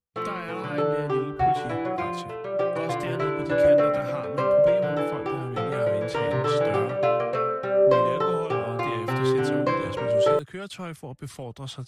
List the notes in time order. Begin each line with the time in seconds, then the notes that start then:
0.16 F3 A3
0.48 E3
0.64 D3
0.78 A4
1.10 G4
1.39 C#3 F#4
1.55 D3
1.69 E3 E4
1.85 F#3
1.98 F3 F4
2.29 A3
2.44 G3
2.59 F3 G4
2.75 E3
2.89 D3 F4
3.05 C3
3.20 D3 E4
3.49 E3 D4
3.64 F3
3.78 A3 C4
3.94 G3
4.08 F3
4.24 A3
4.38 G3 C5
4.67 F3 A#4
4.82 D3
4.96 E3 A4
5.26 G4
5.56 F3 A4
5.72 G3
5.86 F3
6.01 E3
6.14 D3 A#4
6.31 C3
6.44 D3 A4
6.60 E3
6.74 F3 G4
6.89 G3
7.03 A3 F4
7.20 A#3
7.33 A3 C4
7.63 G3
7.91 F3 C5
8.20 A4
8.50 A#2 G4
8.79 F4
9.08 C3 C4
9.38 D3
9.66 E3 C5
9.97 G3 A#4
10.26 F3 A4